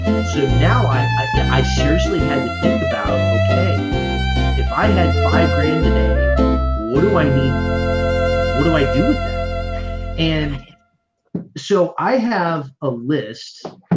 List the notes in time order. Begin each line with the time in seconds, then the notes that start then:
Already playing: F2
0.03 F3 A3 C4 E4 A4 E5
0.08 F5
0.33 C4 E4 A4 G5
0.48 A#1 C#3 F3 A#3 F4 G4
0.92 C#3 F3 A#3 F4 G4 A5
1.34 C2 C3 G3 A#3 E4 G4 G5
1.77 C3 G3 A#3 E4 G4 E5
2.04 A#3 E4 G4 F5
2.19 F2 F3 A3 C4 E4 A4
2.62 F3 A3 C4 E4 A4 E5
2.91 D5
3.04 G2 D3 F3 B3 D4 G4
3.08 E5
3.49 D3 F3 B3 D4 G4 F5
3.76 B3 D4 G4 G5
3.91 C2 C3 F3 A#3 F4 G4
4.36 C3 F3 A#3 F4 G4
4.69 F5
4.82 F2 F3 A3 C4 E4 A4
5.14 A4
5.31 F3 A3 C4 E4 A4 C5
5.62 C4 E4 A4 A#4
5.82 C2 F3 A3 C4 E4 A4 C5
6.16 D5
6.36 F3 A3 C4 E4 A4 E5
6.95 F1 F3 A3 C4 C5 F5
6.99 A4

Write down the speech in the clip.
So now I, I I seriously had to think about okay, if I had five grand today, what do I need? What do I do with that? And so I have a list